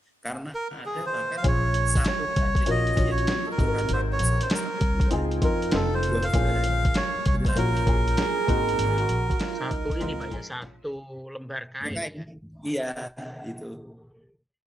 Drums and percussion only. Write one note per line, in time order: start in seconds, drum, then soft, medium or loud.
1.44 kick loud
1.44 closed hi-hat medium
1.74 closed hi-hat medium
1.95 kick medium
1.95 closed hi-hat medium
2.05 snare medium
2.05 closed hi-hat medium
2.36 kick medium
2.36 closed hi-hat medium
2.55 kick medium
2.55 closed hi-hat medium
2.66 closed hi-hat medium
2.87 closed hi-hat soft
2.97 kick medium
2.97 closed hi-hat medium
3.18 closed hi-hat soft
3.27 snare loud
3.27 closed hi-hat medium
3.58 kick loud
3.58 closed hi-hat medium
3.78 closed hi-hat soft
3.89 closed hi-hat medium
4.19 closed hi-hat medium
4.41 closed hi-hat medium
4.50 snare loud
4.50 closed hi-hat medium
4.81 kick loud
4.81 closed hi-hat medium
5.00 kick loud
5.00 closed hi-hat medium
5.11 closed hi-hat medium
5.31 closed hi-hat soft
5.42 kick medium
5.42 closed hi-hat medium
5.62 closed hi-hat soft
5.71 snare loud
5.71 closed hi-hat medium
6.03 closed hi-hat medium
6.23 closed hi-hat soft
6.34 kick loud
6.34 closed hi-hat medium
6.64 closed hi-hat medium
6.85 kick medium
6.85 closed hi-hat medium
6.94 snare loud
6.94 closed hi-hat medium
7.26 kick medium
7.26 closed hi-hat medium
7.45 kick medium
7.45 closed hi-hat medium
7.57 closed hi-hat medium
7.77 closed hi-hat soft
7.87 kick medium
7.87 closed hi-hat medium
8.08 closed hi-hat soft
8.17 snare loud
8.17 closed hi-hat medium
8.48 kick medium
8.48 closed hi-hat medium
8.69 closed hi-hat soft
8.79 closed hi-hat medium
8.98 closed hi-hat soft
9.09 closed hi-hat medium
9.30 kick medium
9.30 closed hi-hat medium
9.40 snare loud
9.40 closed hi-hat medium
9.71 kick medium
9.71 closed hi-hat medium
9.90 kick loud
9.90 closed hi-hat medium
10.01 closed hi-hat medium
10.21 closed hi-hat soft
10.31 kick medium
10.31 closed hi-hat medium
10.52 closed hi-hat soft
10.62 snare loud
10.62 closed hi-hat medium
10.93 kick medium
10.93 snare soft
10.93 closed hi-hat medium
11.13 closed hi-hat soft